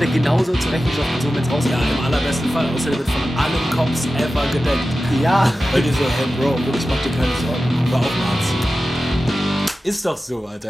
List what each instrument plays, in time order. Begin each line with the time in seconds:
0.06 picked electric bass E1, distorted electric guitar E2 B2
0.23 picked electric bass E1, distorted electric guitar E2 B2
0.38 muted distorted electric guitar stroke, muted picked electric bass stroke, snare, crash
0.54 picked electric bass E1, distorted electric guitar E2 B2, kick
0.70 picked electric bass E1, distorted electric guitar E2 B2
0.86 picked electric bass G1, distorted electric guitar G2 D3, kick
1.01 picked electric bass E1, distorted electric guitar E2 B2, kick, crash
1.17 picked electric bass E1, distorted electric guitar E2 B2
1.34 picked electric bass E1, distorted electric guitar E2 B2
1.50 picked electric bass E1, distorted electric guitar E2 B2
1.65 picked electric bass E1, distorted electric guitar E2 B2, snare, crash
1.81 picked electric bass D2, distorted electric guitar D3 A3, kick
1.96 picked electric bass E1, distorted electric guitar E2 B2
2.12 picked electric bass E2, distorted electric guitar E3 B3, kick
2.28 picked electric bass E1, distorted electric guitar E2 B2, crash
2.43 picked electric bass E1, distorted electric guitar E2 B2
2.60 picked electric bass E1, distorted electric guitar E2 B2
2.76 picked electric bass E1, distorted electric guitar E2 B2
2.92 muted picked electric bass stroke, muted distorted electric guitar stroke, snare, crash
3.07 picked electric bass E1, distorted electric guitar E2 B2, kick
3.23 picked electric bass E1, distorted electric guitar E2 B2
3.39 picked electric bass G1, distorted electric guitar G2 D3, kick
3.55 picked electric bass E1, distorted electric guitar E2 B2, kick, crash
3.72 picked electric bass E1, distorted electric guitar E2 B2
3.87 picked electric bass E1, distorted electric guitar E2 B2
4.04 picked electric bass E1, distorted electric guitar E2 B2
4.19 picked electric bass E1, distorted electric guitar E2 B2, snare, crash
4.34 picked electric bass D2, distorted electric guitar D3 A3, kick
4.51 picked electric bass E1, distorted electric guitar E2 B2
4.66 picked electric bass E2, distorted electric guitar E3 B3, kick
4.82 picked electric bass E1, distorted electric guitar E2 B2, crash
4.97 picked electric bass E1, distorted electric guitar E2 B2
5.13 picked electric bass E1, distorted electric guitar E2 B2
5.29 picked electric bass E1, distorted electric guitar E2 B2
5.46 muted distorted electric guitar stroke, muted picked electric bass stroke, snare, crash
5.61 picked electric bass E1, distorted electric guitar E2 B2, kick
5.78 picked electric bass E1, distorted electric guitar E2 B2
5.93 picked electric bass G1, distorted electric guitar G2 D3, kick
6.08 picked electric bass E1, distorted electric guitar E2 B2, kick, crash
6.25 picked electric bass E1, distorted electric guitar E2 B2
6.41 picked electric bass E1, distorted electric guitar E2 B2
6.57 picked electric bass E1, distorted electric guitar E2 B2
6.73 picked electric bass E1, distorted electric guitar E2 B2, snare, crash
6.89 picked electric bass D2, distorted electric guitar D3 A3, kick
7.05 picked electric bass E1, distorted electric guitar E2 B2
7.21 picked electric bass E2, distorted electric guitar E3 B3, kick
7.37 picked electric bass E1, distorted electric guitar E2 B2, crash
7.54 picked electric bass E1, distorted electric guitar E2 B2
7.70 picked electric bass E1, distorted electric guitar E2 B2
7.86 picked electric bass E1, distorted electric guitar E2 B2
8.01 picked electric bass B1, distorted electric guitar B2 F#3 B3, snare
8.16 high tom
8.32 picked electric bass E1, distorted electric guitar E2 B2 E3, mid tom
8.47 floor tom
8.63 picked electric bass E1, distorted electric guitar E2 B2 E3, kick, crash
8.95 crash
9.11 picked electric bass E1, distorted electric guitar E2 B2, kick
9.27 picked electric bass G1, distorted electric guitar G2 D3 G3, snare, crash
9.59 crash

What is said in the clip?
wird ja genauso zur Rechenschaft gezogen, wenn es rauskommt. Ja, im allerbesten Fall. Außer der wird von allen Cops ever gedeckt. ja. Weil die so, hey Bro, wirklich mach dir keine Sorgen. War auch Nazi. Ist doch so, Alter.